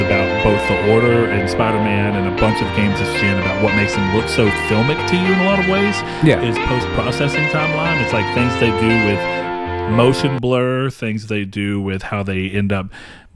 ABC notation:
X:1
M:4/4
L:1/16
Q:1/4=115
K:Bb
V:1 name="Lead electric guitar"
c12- c2 z2 | z2 B6 c2 d2 c2 B2 | B2 G2 B2 B2 G6 z2 | z2 B6 c2 d2 c2 B2 |
A4 c4 z8 |]
V:2 name="Clean electric guitar"
[CF]2 [FA]4 [EG]2 [CF]4 [FA]4 | [DF]2 [FA]2 [DG]2 [DF]4 [Ac]2 [FB]2 [FA]2 | [EG]2 [GB]4 [FA]2 [EG]4 [GB]4 | [DF]2 [FA]2 [DG]2 [DF]4 [Ac]2 [FB]2 [FA]2 |
[CG]2 [FA]4 [FA]2 [FA]4 [Ac]4 |]
V:3 name="Overdriven electric guitar"
[F,CEA]4 [F,CEA]2 [CEA]2 [F,CEA]2 [CEA]2 [F,CEA]4 | [B,,D,F,CDB]4 [B,,D,F,CDB]2 [F,CDB]2 [F,CDB]2 [F,CDB]2 [B,,D,F,CDB]4 | [E,F,B,FG]4 [E,F,B,FG]2 [B,FG]2 [F,B,FG]2 [B,FG]2 [E,F,B,FG]4 | [B,,D,F,CDB]4 [B,,D,F,CDB]2 [F,CDB]2 [F,CDB]2 [F,CDB]2 [B,,D,F,CDB]4 |
[F,CFA]4 [F,CFA]2 [CFA]2 [F,CFA]2 [CFA]2 [F,CFA]4 |]
V:4 name="Picked electric bass" clef=bass
F,,,3 A,,, C,,2 A,,,2 G,,,2 F,,,2 A,,,2 G,,,2 | B,,,2 B,,,2 F,,2 D,,3 z B,,,2 D,,2 D,,2 | E,,2 E,,2 B,,,2 G,,,3 z E,,2 G,,2 A,,,2 | B,,,2 B,,,2 F,,2 D,,3 z B,,,2 D,,2 G,,,2 |
F,,,2 F,,,2 C,,2 A,,,3 z F,,,2 A,,,2 A,,,2 |]